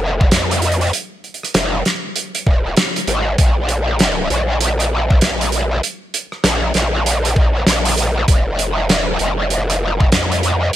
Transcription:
Already playing: F1
0.21 kick
0.31 F2, snare, closed hi-hat
0.51 closed hi-hat
0.62 closed hi-hat
0.72 closed hi-hat
0.81 closed hi-hat
0.87 closed hi-hat
0.93 closed hi-hat
1.24 closed hi-hat
1.34 closed hi-hat
1.43 cross-stick, closed hi-hat
1.54 F1, snare, closed hi-hat
1.85 snare, closed hi-hat
2.16 closed hi-hat
2.35 closed hi-hat
2.46 D#1, kick
2.77 snare, closed hi-hat
2.96 closed hi-hat
3.07 G#1, closed hi-hat
3.38 A#1, kick, closed hi-hat
3.69 closed hi-hat
3.99 snare, closed hi-hat
4.30 A#1, closed hi-hat
4.61 closed hi-hat
4.79 cross-stick, closed hi-hat
5.11 kick
5.21 A#1, snare, closed hi-hat
5.41 closed hi-hat
5.52 closed hi-hat
5.83 closed hi-hat
6.14 closed hi-hat
6.32 cross-stick
6.44 A#1, snare, closed hi-hat
6.74 A#1, snare, closed hi-hat
7.06 closed hi-hat
7.25 closed hi-hat
7.36 kick
7.67 A#1, snare, closed hi-hat
7.85 closed hi-hat
7.88 closed hi-hat
7.91 closed hi-hat
7.94 closed hi-hat
7.97 closed hi-hat
8.12 closed hi-hat
8.28 F1, kick, closed hi-hat
8.59 closed hi-hat
8.89 E1, snare, closed hi-hat
9.19 F1, closed hi-hat
9.50 closed hi-hat
9.70 cross-stick, closed hi-hat
10.00 kick
10.12 F2, snare, closed hi-hat
10.32 closed hi-hat
10.43 closed hi-hat

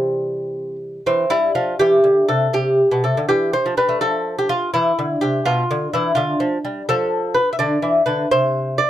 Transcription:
Already playing: C3 E3 G3 C4
1.06 E3 C4
1.30 G3 E4
1.55 F3 F4
1.79 E3 G4
2.04 D3
2.29 C3 A4
2.53 C3 G4
2.91 B2
3.04 C3 A4
3.17 D3
3.29 E3 G4
3.53 C5
3.66 F3
3.77 G3 B4
3.89 A3
4.01 F3 A4
4.38 G4
4.49 F4
4.74 E3 E4
4.99 D3
5.21 C3 G4
5.46 B2 F4
5.71 D3
5.94 E3 E4
6.15 D3 F4
6.40 F3
6.65 G3
6.89 F3 A4
7.34 B4
7.53 E5
7.59 D3 D5
7.82 E3
8.06 D3 B4
8.31 C3 C5
8.78 D5

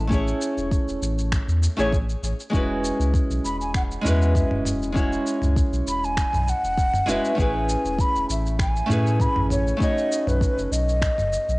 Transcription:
Already playing: A1
0.07 A3 C#4 E4, kick
0.11 G#4 C#5, shaker
0.27 shaker
0.41 shaker
0.57 E1, shaker
0.71 kick, shaker
0.87 E1, shaker
1.02 A1, shaker
1.18 shaker
1.32 finger snap, kick, shaker
1.48 E2, shaker
1.63 shaker
1.77 A1 A3 C#4 E4 G#4 C#5, shaker
1.93 kick, shaker
2.09 shaker
2.23 A1, shaker
2.40 shaker
2.50 E1 G#3 C#4 E4, kick
2.54 F#4 B4, shaker
2.84 shaker
2.99 C#2, shaker
3.14 kick, shaker
3.30 B1, shaker
3.44 E1 B5, shaker
3.61 G#5, shaker
3.74 F#5, finger snap, kick, shaker
3.92 shaker
4.01 E2 G#3 C#4 E4, mid tom
4.06 F#4 B4 E5, shaker
4.22 shaker
4.35 kick, shaker
4.51 E1, mid tom
4.65 mid tom, shaker
4.82 shaker
4.92 G#3 C#4 E4, kick, shaker
4.97 F#4 C#5
5.12 shaker
5.27 shaker
5.42 C#2, mid tom, shaker
5.56 kick, shaker
5.72 B1, shaker
5.87 E1 B5, shaker
6.04 G#5, shaker
6.17 finger snap, kick, shaker
6.33 B1, mid tom, shaker
6.48 F#5, shaker
6.63 E1, shaker
6.77 kick, shaker
6.94 mid tom, shaker
7.06 E1 G#3 C#4 E4 F#4 B4, shaker
7.10 E5
7.25 shaker
7.35 A1 A3 C#4 E4, kick
7.39 G#4 B4 G#5, shaker
7.69 shaker
7.85 E1, shaker
7.99 B5, kick, shaker
8.15 E1, shaker
8.29 A1 E5, shaker
8.46 shaker
8.59 G#5, finger snap, kick, shaker
8.76 shaker
8.86 A2 A3 C#4 E4, mid tom
8.91 G#4 B4, shaker
9.07 shaker
9.20 B5, kick, shaker
9.36 A1, mid tom
9.50 C#5, mid tom, shaker
9.67 shaker
9.77 A3 C#4 D#4, kick
9.82 F#4 C#5 D#5, shaker
9.98 shaker
10.12 shaker
10.27 B1 B4, mid tom, shaker
10.41 kick, shaker
10.57 F#1, shaker
10.71 B1 D#5, shaker
10.89 shaker
11.02 finger snap, kick, shaker
11.18 F#1, mid tom, shaker
11.33 shaker
11.48 B1, shaker

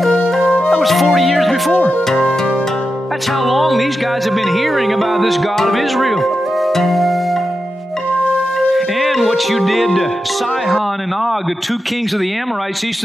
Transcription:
Already playing: F3 G4 C5 D#5 F5
0.03 A#4
0.32 C5, high woodblock, low woodblock
0.60 D#5
0.76 D#5
0.85 G5
0.89 F3 F5, high woodblock
1.36 D#5
1.49 C5, high woodblock, low woodblock
1.93 A#4
2.07 C3 C5, high woodblock
2.39 G3
2.67 C4, high woodblock, low woodblock
3.25 C3 C5, high woodblock
3.85 high woodblock
4.18 C5
4.44 A#4, high woodblock
4.72 G4
5.01 F4, high woodblock
5.58 G3 G4, high woodblock
5.74 A#4
5.88 C5
6.17 C5, high woodblock
6.30 C5 D#5
6.47 D#5
6.75 F3 F5, high woodblock
7.36 D#5, high woodblock, low woodblock
7.90 D#5
7.97 C5, high woodblock
8.56 high woodblock
8.87 C5
9.14 A#4, high woodblock
9.44 G4
9.65 G4
9.70 F4, high woodblock
9.75 F4
10.30 G4, high woodblock
10.42 A#4
10.57 C5

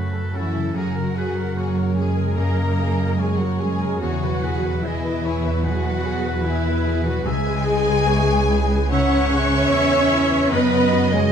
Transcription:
Already playing: F#2 C#3 A3 C#4 F#4 A4 B4 C#5
0.13 A4
0.33 E3 C#4 E4 F#4 A4 E5
0.54 C#3 A4
0.74 F#2 F#3 F#4 G#4 A#4 F#5
0.95 C#3 A#4
1.16 C#4 G#4 B4
1.36 A#4
1.56 A#3 G#4 C#5
1.76 A#4
1.96 G#3 C#4 G#4 G#5
2.17 C#3 A#4
2.36 F#2 C#3 A#3 G#4 A#4 D#5 A#5
2.58 A#3 A#4
2.79 C#4 G#4
2.99 A#4
3.18 G#3 A#3 G#4 C#5 G#5
3.38 F#3 F#4 A#4 F#5
3.59 G#3 C#4 G#4 G#5
3.81 C#3 A#4
4.00 E2 F#3 F#4 G#4 C#5 F#5
4.22 B2 B4
4.43 E4 G#4 B4
4.65 B4
4.83 E3 B3 E4 G#4 D#5 E5 G#5
5.04 B4
5.24 E4 G#4 C#5
5.45 B2 B4
5.64 E2 B2 F#3 F#4 G#4 B4 F#5
5.85 B3 B4
6.05 G#4
6.25 B4
6.45 E3 B3 E4 G#4 E5
6.65 B4
6.85 E4 G#4
7.05 B2 F#3 F#4 B4 F#5
7.25 C#2 C#3 G#3 G#4 E5 G#5
7.46 B4
7.66 E4 G#4 D#5
7.86 B4
8.06 B3 C#5 E5
8.26 B4
8.48 E4
8.70 G#3 B4
8.91 G#2 C#3 C#4 C#5 E5 F#5 C#6
9.12 B3 B4
9.32 E4 G#4 E5 F#5
9.53 B4
9.72 E2 B3 E5
9.92 B4
10.12 E4
10.31 G#3 B4
10.51 F#2 B3 B4 D#5 B5
10.71 C#3 C#5
10.92 F#4
11.12 G#3 G#4 C#5 G#5

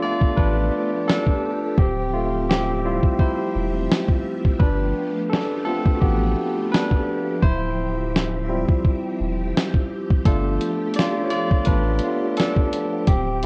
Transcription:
Already playing: F3 A3 B3 D4 F4 G4 A4 D5
0.02 A3 B3 F4 D5
0.21 kick
0.36 A1 D4 B4, kick
1.08 D4 A4, snare
1.27 kick
1.78 D1 F3 C4 G4 E5, kick
2.14 A3 F4
2.50 C4 G4, snare
2.84 G3 C4 E4 F4
3.03 kick
3.19 E4 C5, kick
3.55 E1
3.92 snare
4.09 kick
4.45 kick
4.59 G1 A3 B3 D4 G4 B4, kick
5.30 D4 A4, snare
5.65 A3 B3 C4 F4 A4
5.86 kick
5.95 F#4
6.01 A1 B3 G4, kick
6.72 D4 B4, snare
6.91 kick
7.42 D1 C4 E4 C5 E5, kick
8.16 snare
8.49 G3 C4 E4 F4
8.69 kick
8.85 kick
9.20 E1
9.57 snare
9.74 kick
10.11 kick
10.25 G1 A3 B3 D4 F4 A4, kick, closed hi-hat
10.61 closed hi-hat
10.94 D5, closed hi-hat
10.99 F4, snare
11.24 C#5
11.30 F4 D5, closed hi-hat
11.51 kick
11.65 A1 D4 B4, kick, closed hi-hat
11.99 closed hi-hat
12.03 A3 B3 F4
12.37 D4 A4, snare, closed hi-hat
12.56 kick
12.73 closed hi-hat
13.06 D1 C4 G4 E5, kick, closed hi-hat

